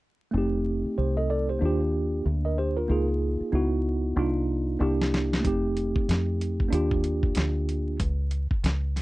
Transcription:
0.31 fingered electric bass F1, tine electric piano A3 C4
0.35 tine electric piano D#4 G4
0.85 muted fingered electric bass stroke
0.98 fingered electric bass C2, tine electric piano G4 C5
1.17 tine electric piano A4 D#5
1.30 tine electric piano A4 D5
1.49 tine electric piano G4 C5
1.59 fingered electric bass D#2, tine electric piano A#3 D4
1.63 tine electric piano F4 G4
2.26 fingered electric bass D2
2.45 tine electric piano A#4 D#5
2.58 tine electric piano G4 C5
2.77 tine electric piano F4 A#4
2.88 fingered electric bass C#2, tine electric piano A#3 D#4 F4 G#4
3.40 muted fingered electric bass stroke
3.52 fingered electric bass C#2, tine electric piano B3 D#4 E4 F#4
4.16 fingered electric bass C2, tine electric piano A#3 D4 D#4 F4
4.79 fingered electric bass C2, tine electric piano A#3 D4 E4 G4
5.02 snare
5.14 snare
5.33 snare
5.40 tine electric piano A3 C4
5.45 fingered electric bass F1, tine electric piano D#4 G4, kick, closed hi-hat
5.77 closed hi-hat
5.96 muted fingered electric bass stroke, kick
6.09 fingered electric bass F2, snare, closed hi-hat
6.41 closed hi-hat
6.60 kick
6.68 fingered electric bass D#2, tine electric piano A#3 D4
6.73 tine electric piano F4 G4, closed hi-hat
6.91 kick
7.04 closed hi-hat
7.23 kick
7.35 fingered electric bass D2, snare, closed hi-hat
7.69 closed hi-hat
8.00 fingered electric bass C#2, kick, closed hi-hat
8.31 closed hi-hat
8.51 muted fingered electric bass stroke, kick
8.64 fingered electric bass C#2, snare, closed hi-hat
8.96 snare, closed hi-hat

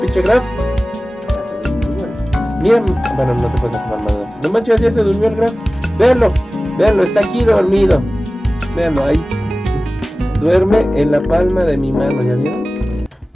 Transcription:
Already playing: reed electric piano F#3 A#3 B3 B4, string section G#3 F#4 G#4 A#5
0.08 fingered electric bass B1, kick
0.24 fingered electric bass G#1, cross-stick, closed hi-hat, muted conga
0.43 muted conga
0.58 fingered electric bass A#1, reed electric piano C#5, closed hi-hat, low conga
0.77 kick, closed hi-hat, high conga
0.93 closed hi-hat, muted conga, high conga
1.12 muted conga
1.28 reed electric piano D5, kick, closed hi-hat, high conga
1.47 closed hi-hat
1.63 fingered electric bass C2, string section C3 A#3 D4 E4, reed electric piano E3 A#3 D4, cross-stick, closed hi-hat, muted conga
1.82 fingered electric bass C2, kick, muted conga, high conga
1.98 closed hi-hat, low conga
2.18 fingered electric bass A1, closed hi-hat
2.32 fingered electric bass B1, reed electric piano D#3 G#3 A3 C#4 F#5, string section F#3 B3 D#4, kick, closed hi-hat, muted conga, low conga
2.51 muted conga
2.67 closed hi-hat, high conga
2.87 fingered electric bass D#2, kick
2.97 reed electric piano G5
3.04 fingered electric bass B1, reed electric piano G#5, cross-stick, closed hi-hat, muted conga
3.37 fingered electric bass D#2, closed hi-hat, low conga
3.56 kick, closed hi-hat, high conga
3.73 reed electric piano F#5, closed hi-hat, high conga
4.08 kick, closed hi-hat, high conga
4.42 cross-stick, closed hi-hat, muted conga
4.62 muted conga, high conga
4.77 fingered electric bass E2, string section D#3 G#3 D#4, reed electric piano D#3 F#3 G#3 C#4, kick, open hi-hat, low conga
4.97 closed hi-hat
5.12 closed hi-hat, low conga
5.47 closed hi-hat, high conga
5.66 fingered electric bass C#2, kick, closed hi-hat
5.82 fingered electric bass E2, cross-stick, closed hi-hat, muted conga
6.16 fingered electric bass C#2, closed hi-hat, low conga
6.35 kick, closed hi-hat, high conga
6.52 reed electric piano D#3 F#3 G#3 C#4, closed hi-hat, high conga
6.71 muted conga
6.86 hollow-body jazz guitar B4, kick, closed hi-hat, high conga
7.05 hollow-body jazz guitar G#4, closed hi-hat
7.21 hollow-body jazz guitar F#4, muted fingered electric bass stroke, cross-stick, closed hi-hat, muted conga
7.40 fingered electric bass D#2, hollow-body jazz guitar E4, kick, muted conga, high conga
7.56 hollow-body jazz guitar D#4, closed hi-hat, low conga
7.75 fingered electric bass F#1, hollow-body jazz guitar C#4, closed hi-hat
7.90 fingered electric bass G#1, reed electric piano F#3 A#3 B3, string section G#3 F#4 G#4 A#4, kick, closed hi-hat, low conga
8.09 muted conga
8.25 closed hi-hat, high conga
8.45 fingered electric bass G#1, kick
8.61 fingered electric bass F#1, cross-stick, closed hi-hat, muted conga
8.79 muted conga
8.94 fingered electric bass G#1, closed hi-hat, low conga
9.13 kick, high conga
9.30 fingered electric bass G#2, hollow-body jazz guitar A#4, closed hi-hat, muted conga, high conga
9.49 hollow-body jazz guitar G#4, muted conga
9.64 fingered electric bass G#1, hollow-body jazz guitar F#4, kick, closed hi-hat, high conga
9.86 hollow-body jazz guitar D#4
10.02 muted fingered electric bass stroke, snare
10.19 fingered electric bass G#1, hollow-body jazz guitar B3, high tom, high conga
10.35 fingered electric bass G#2, mid tom, low conga
10.54 floor tom
10.71 fingered electric bass G#1, reed electric piano G#3 B3 D#4 F#4 A#4
11.26 fingered electric bass F#1
11.94 reed electric piano G#3 B3 D#4 F#4 B4
12.10 hollow-body jazz guitar A#4
12.30 hollow-body jazz guitar G#4
12.46 hollow-body jazz guitar F#4
12.65 hollow-body jazz guitar D#4
12.81 fingered electric bass A#1

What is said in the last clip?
pinche Graf? Ya se durmió el güey. Bien, bueno, no te puedes tomar más. No manches, ya se durmió el Graf. Véanlo, véanlo, está aquí dormido. Véanlo, ahí. Ahí. Duerme en la palma de mi mano, ¿ya vieron?